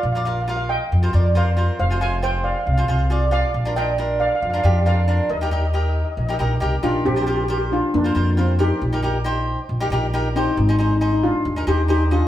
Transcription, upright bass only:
\new Staff \with { instrumentName = "Upright bass" } { \clef bass \time 4/4 \key bes \mixolydian \tempo 4 = 137 bes,,2 f,8 f,4. | f,,2 c,8 c,4. | bes,,2 f,8 f,4. | ees,2 bes,,8 bes,,8 c,8 bes,,8 |
bes,,2 f,8 f,4. | bes,,2 bes,,8 bes,,4. | aes,,2 ees,8 ees,4. | }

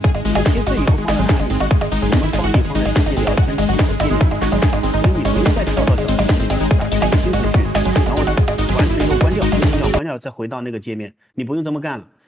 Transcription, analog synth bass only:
\new Staff \with { instrumentName = "Analog synth bass" } { \clef bass \time 4/4 \tempo 4 = 144 r16 gis,,16 gis,,16 gis,,16 r16 gis,,16 gis,,16 gis,,16 r16 gis,,16 gis,,16 gis,,16 r16 gis,,16 gis,,16 gis,,16 | r16 gis,,16 gis,,16 gis,,16 r16 gis,,16 gis,,16 gis,,16 r16 gis,,16 gis,,16 gis,,16 r16 gis,,16 gis,,16 gis,,16 | r16 gis,,16 gis,,16 gis,,16 r16 gis,,16 gis,,16 gis,,16 r16 gis,,16 gis,,16 gis,,16 r16 gis,,16 gis,,16 gis,,16 | r16 gis,,16 gis,,16 gis,,16 r16 gis,,16 gis,,16 gis,,16 r16 gis,,16 gis,,16 gis,,16 r16 gis,,16 gis,,16 gis,,16 |
r16 gis,,16 gis,,16 gis,,16 r16 gis,,16 gis,,16 gis,,16 r16 gis,,16 gis,,16 gis,,16 r16 gis,,16 gis,,16 gis,,16 | r16 gis,,16 gis,,16 gis,,16 r16 gis,,16 gis,,16 gis,,16 r16 gis,,16 gis,,16 gis,,16 r16 gis,,16 gis,,16 gis,,16 | }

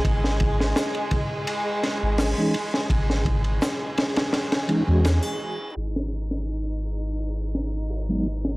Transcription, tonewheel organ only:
\new Staff \with { instrumentName = "Tonewheel organ" } { \time 4/4 \key cis \dorian \tempo 4 = 84 r2. r16 <e gis cis' dis'>16 r8 | r2 r8 <e gis cis' dis'>16 <e gis cis' fis'>16 r4 | r2. r16 <fis gis b dis'>16 r8 | }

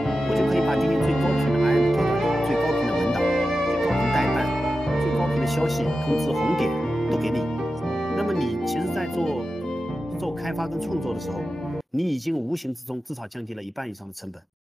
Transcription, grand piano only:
\new Staff \with { instrumentName = "Grand piano" } { \time 4/4 \key d \minor \tempo 4 = 123 cis,8 <a e' a'>4 <a e' a'>8 d,8 <a f' a'>4 <a f' a'>8 | \key bes \major bes,,8 <d' f' bes'>4 <d' f' bes'>8 f,8 <d' f' bes'>4 <d' f' bes'>8 | c,8 <c' ees' ees''>4 <c' ees' ees''>8 d,8 <bes f' bes'>4 <bes f' bes'>8 | ees,8 <bes ees' bes'>4 <bes ees' bes'>8 bes,8 <bes ees' bes'>4 <bes ees' bes'>8 |
f,8 <bes d' bes'>4 <bes d' bes'>8 f,8 <a c' c''>4 <a c' c''>8 | bes,,16 d'16 f16 bes'16 f'16 d'16 f'16 bes'16 f,16 d'16 f16 bes'16 f'16 d'16 f'16 bes'16 | }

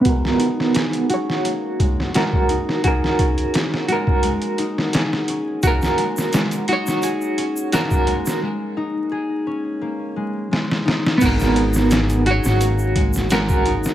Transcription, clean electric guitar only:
\new Staff \with { instrumentName = "Clean electric guitar" } { \time 4/4 \key gis \minor \tempo 4 = 86 <b fis' ais'>4. <fis' cis''>4. <fis' ais'>4 | <fis' ais'>4. <fis' ais'>2~ <fis' ais'>8 | <fis' ais'>4. <fis' cis''>4. <fis' ais'>4 | r1 |
<b fis' ais'>4. <fis' cis''>4. <fis' ais'>4 | }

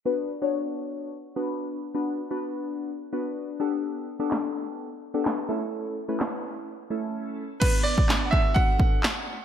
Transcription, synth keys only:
\new Staff \with { instrumentName = "Synth keys" } { \time 4/4 \key b \minor \tempo 4 = 127 <b d' fis' b'>8 r16 <b d' fis' cis''>4. r8 <b d' fis' b'>4 r16 | <b d' fis' b'>8 r16 <b d' fis' b'>4~ <b d' fis' b'>16 r8 <b d' fis' b'>4 <b d' g' a'>8~ | <b d' g' a'>8 r16 <b d' g' a'>4. r8 <b d' g' a'>8. <a cis' e' a'>8~ | <a cis' e' a'>8 r16 <a cis' e' b'>4~ <a cis' e' b'>16 r8 <a cis' e' a'>4 r8 |
<b d' fis' b'>8. r16 <b d' fis' b'>16 r16 <b d' fis' a'>4. r4 | }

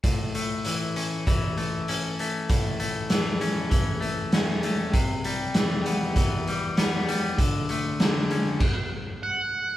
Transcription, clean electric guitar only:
\new Staff \with { instrumentName = "Clean electric guitar" } { \clef bass \time 4/4 \key a \major \tempo 4 = 98 a,8 a8 e8 cis'8 e8 a8 cis'8 a8 | a,8 a8 e8 cis'8 e8 a8 cis'8 a8 | c8 g8 e8 b8 e8 g8 b8 g8 | d8 a8 d8 cis'8 r2 | }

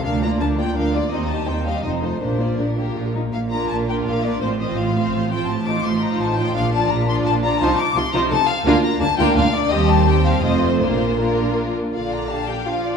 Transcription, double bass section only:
\new Staff \with { instrumentName = "Double bass section" } { \clef bass \time 3/4 \key bes \major \tempo 4 = 168 d,4 d,4 d,4 | ees,4 ees,4 f,,4 | bes,,4 bes,,4 bes,,4 | bes,,4 bes,,4 bes,,4 |
a,,4 a,,4 a,,4 | a,,4 a,,4 a,,4 | bes,,4 bes,,4 bes,,4 | c,8 r8 c,8 c,8 c,8 r8 |
d,8 r8 d,8 d,8 d,8 r8 | ees,2 f,,4 | bes,,2~ bes,,8 r8 | bes,,2. | }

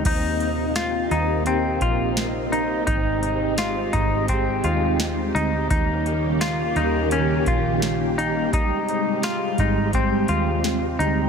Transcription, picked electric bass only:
\new Staff \with { instrumentName = "Picked electric bass" } { \clef bass \time 4/4 \key ees \major \tempo 4 = 85 ees,4. ees,4 bes,,4. | aes,,4. aes,,4 ees,4 d,8 | ees,4. ees,4 bes,,4. | aes,,4. aes,,4 ees,4 d,8 | }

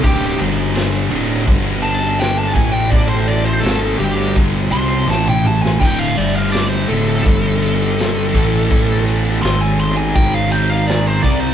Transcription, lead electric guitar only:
\new Staff \with { instrumentName = "Lead electric guitar" } { \time 4/4 \key g \dorian \tempo 4 = 83 g'8 r2 a''8 g''16 a''16 gis''16 g''16 | d''16 c''16 d''16 c''16 a'8 g'8 r8 c'''8 a''16 g''16 a''16 gis''16 | g''16 f''16 d''16 f''16 d''16 c''16 a'2~ a'8~ | a'8 r8 c'''16 gis''16 c'''16 gis''16 g''16 f''16 g''16 f''16 d''16 c''16 d''16 c''16 | }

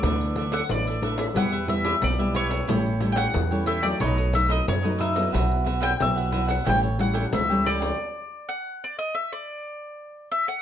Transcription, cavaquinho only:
\new Staff \with { instrumentName = "Cavaquinho" } { \time 4/4 \key a \mixolydian \tempo 4 = 90 <d' a' d'' e''>8 <d' a' d'' e''>16 <d' a' d'' e''>16 r16 <a' d'' e''>16 <d' a' d'' e''>16 <a' d'' e''>16 <e' g' b' e''>16 <g' b' e''>8 <e' g' b' e''>16 r16 <g' b' e''>16 <e' g' b' e''>16 <g' b' e''>16 | <e' a' cis'' g''>8 <e' a' cis'' g''>16 <e' a' cis'' g''>16 r16 <a' cis'' g''>16 <e' a' cis'' g''>16 <a' cis'' g''>16 <dis' a' b' dis''>16 <a' b' dis''>8 <dis' a' b' dis''>16 r16 <a' b' dis''>16 <dis' a' b' dis''>16 <a' b' dis''>16 | <fis' b' e'' fis''>8 <fis' b' e'' fis''>16 <fis' b' e'' fis''>16 r16 <b' e'' fis''>16 <fis' b' e'' fis''>16 <b' e'' fis''>16 <e' a' cis'' g''>16 <a' cis'' g''>8 <e' a' cis'' g''>16 r16 <a' cis'' g''>16 <e' a' cis'' g''>16 <a' cis'' g''>16 | r1 | }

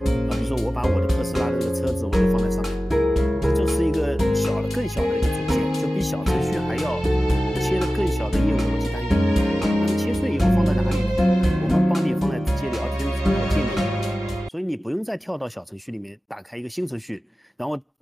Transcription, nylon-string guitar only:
\new Staff \with { instrumentName = "Nylon-string guitar" } { \time 4/4 \key bes \dorian \tempo 4 = 116 << { <des' aes' c''>4. <des' aes' c''>4 <des' aes' c''>4. | <fes' aes' bes'>4. <fes' aes' bes'>4 <fes' aes' bes'>4. | <c' bes'>4 r8 <c' bes'>4 <c' bes'>4. | <ees' ges' a'>4 r8 <ees' ges' a'>4 <ees' ges' a'>4. |
<aes des' ees'>4 r8 <aes des' ees'>4 <aes des' ees'>4. | <ges c' f'>4 r8 <ges c' f'>4 <ges c' f'>4 <g f'>8~ | <g f'>4. <g f'>4 <g f'>4. | } \\ { bes2 f2 | ges2 des2 | aes2 ees2 | f2 c2 |
bes,2 f2 | aes,2 ees2 | des2 aes,2 | } >> }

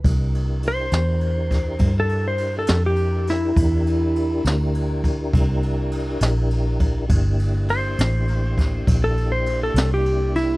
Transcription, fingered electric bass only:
\new Staff \with { instrumentName = "Fingered electric bass" } { \clef bass \time 12/8 \key c \mixolydian \tempo 4. = 68 c,4. e,4. g,4. f,4. | e,4. d,4. c,4. bes,,4. | g,,4. a,,4. bes,,4. c,4. | }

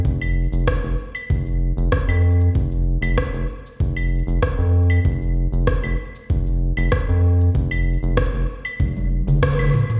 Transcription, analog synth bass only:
\new Staff \with { instrumentName = "Analog synth bass" } { \clef bass \time 4/4 \key c \dorian \tempo 4 = 96 f,,8. f,,8 f,,16 r8 f,,8. f,,16 r16 f,8. | f,,8. f,,8 f,,16 r8 f,,8. f,,16 r16 f,8. | f,,8. f,,8 f,,16 r8 f,,8. f,,16 r16 f,8. | f,,8. f,,8 f,,16 r8 f,,8. f,,16 r16 f,,16 r8 | }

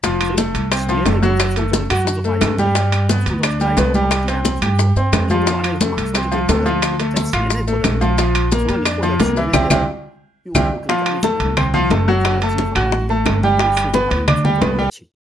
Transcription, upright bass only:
\new Staff \with { instrumentName = "Upright bass" } { \clef bass \time 4/4 \key f \major \tempo 4 = 177 f,,4. c,4. ges,,4~ | ges,,4. ges,4. g,4~ | g,4. d,4. c,4~ | c,4. g,4 r8 f,4~ |
f,4. c,4. d,4~ | d,4. a,,4. bes,,4~ | bes,,4. f,4. c,4 | c,8 c,8 r2 c,8 r8 |
r4. c,4. ges,,4~ | ges,,4. a,,4. g,,4~ | g,,4. d,4. c,4 | }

